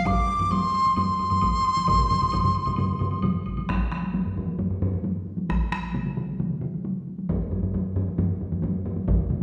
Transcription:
0.05 D6, taiko, taiko low-mid, taiko high, high woodblock
0.28 high woodblock
0.39 taiko low-mid, taiko high, high woodblock
0.51 C6, taiko low-mid, taiko high, high woodblock
0.74 high woodblock
0.85 taiko high, high woodblock
0.96 C6, taiko low-mid, taiko high, high woodblock
1.19 taiko low-mid, high woodblock
1.30 taiko low-mid, taiko high, high woodblock
1.41 taiko, taiko low-mid, taiko high, high woodblock
1.64 high woodblock
1.76 taiko high, high woodblock
1.87 taiko, taiko low-mid, taiko mid, taiko high, high woodblock
1.99 taiko low-mid, taiko mid
2.10 taiko low-mid, taiko mid, taiko high, high woodblock
2.21 taiko low-mid, taiko mid, taiko high, high woodblock
2.32 taiko, taiko low-mid, taiko mid, taiko high, high woodblock
2.44 taiko low-mid, taiko mid
2.54 high woodblock
2.66 taiko low-mid, taiko mid, taiko high, high woodblock
2.76 taiko low-mid, taiko mid, taiko high, high woodblock
2.99 taiko low-mid, taiko mid, high woodblock
3.11 taiko high, high woodblock
3.22 taiko low-mid, taiko mid, taiko high, high woodblock
3.46 taiko, high woodblock
3.57 taiko high, high woodblock
3.69 taiko rim, taiko, taiko high
3.92 taiko rim, taiko high
4.03 taiko high
4.14 taiko low-mid, taiko high
4.26 taiko low-mid
4.36 taiko low-mid, taiko high
4.48 taiko high
4.59 taiko low-mid, taiko high
4.71 taiko low-mid
4.82 taiko low-mid, taiko high
4.94 taiko high
5.04 taiko high
5.27 taiko high
5.38 taiko high
5.49 taiko rim, taiko, taiko high
5.72 taiko rim, taiko high
5.84 taiko high
5.95 taiko mid, taiko high
6.06 taiko mid
6.17 taiko mid, taiko high
6.28 taiko high
6.39 taiko mid, taiko high
6.50 taiko mid
6.61 taiko mid, taiko high
6.74 taiko high
6.85 taiko high
7.07 taiko high
7.18 taiko high
7.29 taiko, taiko low-mid, taiko high
7.51 taiko low-mid, taiko high
7.63 taiko low-mid, taiko high
7.74 taiko low-mid, taiko high
7.96 taiko low-mid, taiko high
8.08 taiko high
8.18 taiko low-mid, taiko high
8.41 taiko low-mid, taiko high
8.52 taiko low-mid, taiko high
8.63 taiko low-mid, taiko high
8.85 taiko low-mid, taiko high
8.96 taiko high
9.08 taiko, taiko low-mid, taiko mid, taiko high
9.30 taiko low-mid, taiko mid, taiko high

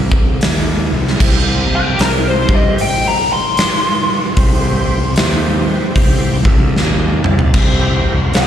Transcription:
0.12 C2, kick
0.41 D#2, snare, open hi-hat
0.92 C2
1.08 snare
1.20 C2 C4 E4 G4 C5, kick, crash
1.70 C2
1.75 G4
1.99 C2 C4 E4 G4 A#4 C5, snare, open hi-hat
2.28 C5
2.49 G2, kick
2.55 D#5
2.78 G5, open hi-hat
3.08 A#5
3.33 C6
3.57 snare, open hi-hat
4.37 C2 C4 E4 G4 C5, kick, open hi-hat
4.87 C2
5.16 D#2 C4 E4 G4 C5, snare, open hi-hat
5.67 muted fingered electric bass stroke
5.96 C2, kick, open hi-hat
6.45 C2 E5, kick
6.75 D#2 G5, snare
7.24 C2 A5, mid tom
7.39 floor tom
7.54 C2 C4 E4 G4 C5, kick, crash
8.04 C2
8.34 C2 C4 E4 G4 C5 D#5 G5, snare, open hi-hat

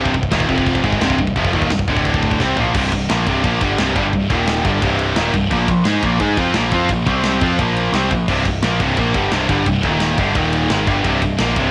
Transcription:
Already playing: C1 C2 G2 C3
0.06 kick
0.14 C1 C2 G2, kick
0.23 kick
0.31 D#1 D#2 A#2 D#3, kick, snare, crash
0.40 kick
0.48 F1 F2 C3 F3, kick
0.58 kick
0.66 kick, crash
0.75 kick
0.83 G#1 G#2 D#3 G#3, kick
0.92 kick
1.01 C1 C2 G2 C3, kick, snare, crash
1.10 kick
1.18 C1 C2 G2, kick
1.27 kick
1.36 F1 F2 C3 F3, kick, crash
1.45 kick
1.53 D#1 D#2 A#2 D#3, kick
1.62 kick
1.70 C1 C2 G2, kick, snare, crash
1.79 kick
1.87 D1 D2 A2 D3, kick
1.97 kick
2.05 kick, crash
2.14 kick
2.23 kick
2.31 kick
2.39 C2 C3 G3 C4, kick, snare
2.56 A#1 A#2 F3 A#3, floor tom
2.73 C1 C2 G2 C3, kick, crash
2.92 C1 C2 G2, kick, ride
3.09 A#1 A#2 F3 A#3, snare, ride
3.26 C1 C2 G2 C3, kick, ride
3.43 A#1 A#2 F3 A#3, kick, ride
3.60 G1 G2 D3 G3, kick, ride
3.77 C1 C2 G2 C3, snare, ride
3.95 G1 G2 D3 G3, kick, ride
4.13 C1 C2 G2, kick, ride
4.30 D#1 D#2 A#2 D#3, kick, ride
4.47 snare, ride
4.64 G1 G2 D3 G3, kick, ride
4.81 C1 C2 G2 C3, kick, ride
4.99 ride
5.16 D#1 D#2 A#2 D#3, snare, ride
5.33 C1 C2 G2, kick, ride
5.50 A#1 A#2 F3 A#3, kick, ride
5.68 A#1 A#2 F3, kick, ride
5.84 G#2 G#3 D#4 G#4, snare, ride
6.02 A#1 A#2 F3 A#3, kick, ride
6.19 G#2 G#3 D#4 G#4, kick, ride
6.37 F2 F3 C4 F4, kick, ride
6.54 A#1 A#2 F3 A#3, snare, ride
6.70 F2 F3 C4 F4, kick, ride
6.89 A#1 A#2 F3, kick, ride
7.05 C2 C3 G3 C4, kick, ride
7.24 snare, ride
7.41 F2 F3 C4 F4, kick, ride
7.58 A#1 A#2 F3 A#3, kick, ride
7.76 ride
7.92 C2 C3 G3 C4, snare, ride
8.11 A#1 A#2 F3, kick, ride
8.28 C1 C2 G2 C3, kick, crash
8.45 C1 C2 G2, kick, ride
8.62 A#1 A#2 F3 A#3, snare, ride
8.80 C1 C2 G2 C3, kick, ride
8.97 A#1 A#2 F3 A#3, kick, ride
9.14 G1 G2 D3 G3, kick, ride
9.31 C1 C2 G2 C3, snare, ride
9.49 G1 G2 D3 G3, kick, ride
9.66 C1 C2 G2, kick, ride
9.83 D#1 D#2 A#2 D#3, kick, ride
10.00 snare, ride
10.18 G1 G2 D3 G3, kick, ride
10.35 D#1 D#2 A#2 D#3, kick, ride
10.53 ride
10.69 G#1 G#2 D#3 G#3, snare, ride
10.87 G1 G2 D3 G3, kick, ride
11.03 C1 C2 G2 C3, kick, ride
11.21 C1 C2 G2, kick, ride
11.38 A#1 A#2 F3 A#3, snare, ride
11.56 C1 C2 G2 C3, kick, ride

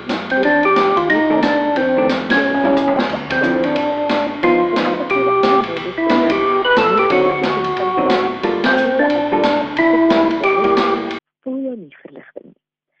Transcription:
0.09 F#2, snare, hi-hat pedal, ride
0.30 C4, ride
0.42 F2 D4, ride
0.63 G4, ride
0.76 snare, hi-hat pedal, ride
0.96 D#2 F4, ride
1.09 C2 D#4, ride
1.30 D#3 A3 D4
1.42 D4, snare, hi-hat pedal, ride
1.75 F2 C4, ride
1.97 D#3 A3 D4
2.09 snare, hi-hat pedal, ride
2.30 C#4, snare, ride
2.42 A1
2.54 mid tom
2.64 G3 C#4 E4, mid tom
2.76 floor tom, hi-hat pedal
2.87 floor tom
2.96 A1, snare
3.09 D2, kick, crash
3.30 C4, kick, ride
3.43 D3 F3 C4 E4, hi-hat pedal
3.54 E2
3.63 D#2 D4, ride
3.76 A1, ride
4.09 snare, hi-hat pedal, ride
4.43 G1 F3 B3 D#4 F4, ride
4.76 F3 B3 D#4, snare, hi-hat pedal, ride
4.97 G1
5.09 B1 G4, ride
5.43 A#1, snare, hi-hat pedal, ride
5.63 ride
5.76 C2, ride
5.98 E4
6.09 E3 B3 D4, snare, hi-hat pedal, ride
6.30 G4, kick, ride
6.42 G1
6.65 B4
6.76 A2 A4, snare, hi-hat pedal, ride
6.97 G4, ride
7.10 D2 D3 F#3 C4 D#4 F#4, ride
7.32 F#4
7.43 snare, hi-hat pedal, ride
7.64 ride
7.77 A1, ride
7.97 D3 F#3 C4 D#4
8.10 snare, hi-hat pedal, ride
8.43 G1 G3 A#3 F4 A4, ride
8.64 C4, snare, ride
8.77 hi-hat pedal
8.99 D4
9.10 A#1, ride
9.32 G3 A#3 F4 A4
9.43 snare, hi-hat pedal, ride
9.64 C#2
9.76 C2 E4, ride
10.10 G3 A#3 E4, snare, hi-hat pedal, ride
10.31 ride
10.43 G1 G4, ride
10.64 G3 A#3 E4, kick, ride
10.77 snare, hi-hat pedal, ride
11.10 F1, ride

